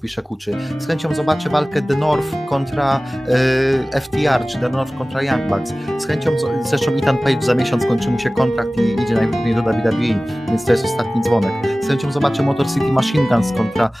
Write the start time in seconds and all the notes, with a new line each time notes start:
0.52 C3 C4 D#4
0.70 D4
0.91 D#3
1.10 D#4
1.31 F3 F4
1.50 G4
1.71 G3
1.93 G#4
2.12 D#3 G4
2.32 F4
2.52 C3
2.72 D#4
2.91 B2 D4
3.13 D#4
3.32 C3 F4
3.72 D3 G4
4.13 B2 G4
4.34 F4
4.53 C3 C4 D#4
4.73 D4
4.91 D3
5.11 C4
5.30 D#3 A#3 D#4
5.49 F4
5.69 D3
5.88 G4
6.09 C3 G#4
6.27 A#4
6.46 A#2
6.65 C5
6.81 C3 A#4
7.02 G#4
7.22 D#3
7.42 G4
7.59 D3 A#3 F4
7.81 G4
7.98 G3 G#4
8.36 A#3 A#4
8.77 G3 A#4
8.98 G#4
9.15 D#3 A#3 G4
9.33 F4
9.52 A#2
9.72 D#4
9.91 D#3 A#3 D4
10.09 D#4
10.29 D3
10.48 F4
10.67 C3 G4
10.84 A4
11.04 A#2
11.25 A#4
11.42 A2 C4 A4
11.63 G4
11.82 A3
12.04 F4
12.20 A2 C#4 E4
12.39 F#4
12.60 E3
12.80 G4
12.98 A3 A4
13.17 B4
13.36 F#3
13.56 C#5
13.75 D3 C4 A4